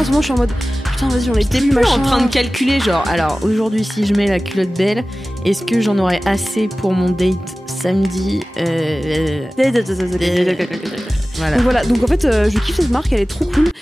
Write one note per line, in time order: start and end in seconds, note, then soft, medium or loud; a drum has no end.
0.00 0.14 C3 medium
0.00 3.25 G3 medium
0.00 3.25 C4 medium
0.00 3.28 C4 medium
0.00 3.28 D#4 medium
0.00 3.29 G4 medium
0.00 3.29 G5 medium
0.00 3.29 C6 medium
0.00 finger snap medium
0.00 snare medium
0.12 0.21 G1 medium
0.12 0.26 C2 medium
0.12 open hi-hat loud
0.12 tambourine medium
0.24 0.35 A#1 medium
0.24 finger snap medium
0.24 closed hi-hat medium
0.24 tambourine soft
0.37 0.50 C2 medium
0.37 kick loud
0.37 closed hi-hat medium
0.37 tambourine soft
0.49 0.79 C2 medium
0.49 0.59 G2 medium
0.49 clap soft
0.49 closed hi-hat soft
0.61 finger snap medium
0.61 open hi-hat loud
0.61 tambourine medium
0.73 closed hi-hat soft
0.73 tambourine soft
0.85 1.11 C3 medium
0.85 kick loud
0.85 clap loud
0.85 closed hi-hat medium
0.85 tambourine soft
0.98 1.28 C2 medium
0.98 closed hi-hat soft
1.10 1.24 C2 medium
1.10 snare soft
1.10 open hi-hat loud
1.10 tambourine medium
1.22 1.32 A#1 medium
1.22 closed hi-hat soft
1.22 tambourine soft
1.34 1.48 C2 medium
1.34 1.43 C2 loud
1.34 kick loud
1.34 closed hi-hat medium
1.34 tambourine soft
1.46 1.56 G2 medium
1.46 closed hi-hat medium
1.59 open hi-hat loud
1.59 tambourine medium
1.71 1.79 G1 medium
1.71 kick medium
1.71 closed hi-hat soft
1.71 tambourine soft
1.83 2.09 C3 medium
1.83 kick loud
1.83 clap loud
1.83 closed hi-hat medium
1.83 tambourine soft
1.95 finger snap medium
1.95 snare medium
1.95 closed hi-hat soft
2.07 2.16 G1 medium
2.07 2.21 C2 medium
2.07 open hi-hat loud
2.07 tambourine medium
2.20 2.30 A#1 medium
2.20 finger snap medium
2.20 closed hi-hat medium
2.20 tambourine soft
2.32 2.46 C2 medium
2.32 closed hi-hat medium
2.32 tambourine soft
2.44 2.54 G2 medium
2.44 closed hi-hat soft
2.56 finger snap medium
2.56 open hi-hat loud
2.56 tambourine medium
2.68 2.82 D#2 medium
2.68 clap soft
2.68 closed hi-hat soft
2.68 tambourine soft
2.81 2.94 C#2 medium
2.81 clap loud
2.81 open hi-hat medium
2.81 tambourine soft
2.93 3.00 C2 medium
2.93 closed hi-hat soft
3.05 3.12 C2 loud
3.05 snare soft
3.05 open hi-hat loud
3.05 tambourine medium
3.17 3.27 D#2 medium
3.17 snare medium
3.17 closed hi-hat soft
3.17 tambourine soft
3.29 3.43 C2 medium
3.29 10.57 C3 medium
3.29 10.57 G3 medium
3.29 10.61 C4 medium
3.29 10.57 G4 medium
3.29 10.57 C5 medium
3.29 closed hi-hat medium
3.29 crash medium
3.42 3.52 G2 medium
3.42 closed hi-hat medium
3.57 10.61 G5 medium
3.66 closed hi-hat soft
3.78 4.04 C3 medium
3.78 10.61 C6 medium
3.78 closed hi-hat medium
3.90 10.61 G4 medium
3.90 finger snap medium
4.03 4.16 C2 medium
4.03 4.20 G4 medium
4.15 4.25 A#1 medium
4.15 finger snap medium
4.15 closed hi-hat medium
4.27 4.41 C2 medium
4.27 closed hi-hat medium
4.39 4.49 G2 medium
4.39 closed hi-hat soft
4.51 finger snap medium
4.64 closed hi-hat soft
4.76 5.02 C3 medium
4.76 closed hi-hat medium
4.88 closed hi-hat soft
5.00 5.14 C2 medium
5.12 5.22 A#1 medium
5.12 closed hi-hat soft
5.24 5.38 C2 medium
5.24 closed hi-hat medium
5.37 5.47 G2 medium
5.37 closed hi-hat medium
5.61 6.10 F4 medium
5.61 closed hi-hat soft
5.73 5.99 C3 medium
5.73 closed hi-hat medium
5.86 finger snap medium
5.98 6.11 C2 medium
6.10 6.20 A#1 medium
6.10 finger snap medium
6.10 closed hi-hat medium
6.22 6.36 C2 medium
6.22 closed hi-hat medium
6.34 6.44 G2 medium
6.34 closed hi-hat soft
6.47 finger snap medium
6.59 closed hi-hat soft
6.71 6.97 C3 medium
6.71 closed hi-hat medium
6.83 closed hi-hat soft
6.95 7.09 C2 medium
7.07 7.17 A#1 medium
7.07 closed hi-hat soft
7.20 7.33 C2 medium
7.20 closed hi-hat medium
7.32 7.42 G2 medium
7.32 closed hi-hat soft
7.56 closed hi-hat soft
7.68 7.94 C3 medium
7.68 closed hi-hat medium
7.81 finger snap medium
7.93 8.06 C2 medium
8.05 8.15 A#1 medium
8.05 finger snap medium
8.05 closed hi-hat soft
8.17 8.31 C2 medium
8.17 closed hi-hat medium
8.29 8.39 G2 medium
8.29 closed hi-hat soft
8.42 finger snap medium
8.54 closed hi-hat soft
8.66 8.92 C3 medium
8.66 closed hi-hat medium
8.78 closed hi-hat soft
8.90 9.04 C2 medium
9.02 9.13 A#1 medium
9.02 closed hi-hat soft
9.15 9.28 C2 medium
9.15 closed hi-hat medium
9.27 9.37 G2 medium
9.27 closed hi-hat soft
9.51 closed hi-hat soft
9.63 9.89 C3 medium
9.63 closed hi-hat medium
9.76 finger snap medium
9.88 10.02 C2 medium
10.00 10.10 A#1 medium
10.00 finger snap medium
10.00 closed hi-hat soft
10.12 10.26 C2 medium
10.12 closed hi-hat medium
10.24 10.35 G2 medium
10.24 closed hi-hat soft
10.37 finger snap medium
10.49 closed hi-hat soft
10.61 snare medium
10.73 snare medium
10.85 snare medium
10.98 snare medium
11.10 11.18 C2 loud
11.10 kick loud
11.10 closed hi-hat medium
11.10 crash loud
11.10 tambourine soft
11.22 closed hi-hat medium
11.34 11.48 C2 medium
11.34 open hi-hat loud
11.34 tambourine medium
11.46 11.55 G1 medium
11.46 11.53 C#2 medium
11.46 closed hi-hat soft
11.46 tambourine soft
11.59 kick loud
11.59 clap loud
11.59 closed hi-hat medium
11.59 tambourine soft
11.71 11.78 C2 loud
11.71 finger snap medium
11.71 snare medium
11.83 11.91 G1 medium
11.83 11.90 D#3 medium
11.83 12.01 G4 medium
11.83 open hi-hat loud
11.83 tambourine medium
11.95 12.02 C2 medium
11.95 finger snap medium
11.95 closed hi-hat medium
11.95 tambourine soft
12.07 kick loud
12.07 closed hi-hat medium
12.07 tambourine soft
12.20 12.50 C2 medium
12.20 closed hi-hat soft
12.32 12.45 C2 medium
12.32 open hi-hat loud
12.32 tambourine medium
12.44 12.51 C#2 medium
12.44 closed hi-hat soft
12.44 tambourine soft
12.56 kick loud
12.56 clap loud
12.56 closed hi-hat medium
12.56 tambourine soft
12.68 12.75 C2 loud
12.68 12.99 C2 medium
12.68 closed hi-hat soft
12.80 12.87 D#3 medium
12.80 snare soft
12.80 open hi-hat loud
12.80 tambourine medium
12.93 12.99 C2 medium
12.93 closed hi-hat soft
12.93 tambourine soft
13.05 13.13 C2 loud
13.05 kick loud
13.05 closed hi-hat medium
13.05 tambourine soft
13.17 closed hi-hat medium
13.29 13.43 C2 medium
13.29 open hi-hat loud
13.29 tambourine medium
13.41 13.50 G1 medium
13.41 13.48 C#2 medium
13.41 13.71 F4 medium
13.41 kick medium
13.41 closed hi-hat soft
13.41 tambourine soft
13.54 kick loud
13.54 clap loud
13.54 closed hi-hat medium
13.54 tambourine soft
13.66 13.71 C2 loud
13.66 finger snap medium
13.66 snare medium
13.66 closed hi-hat soft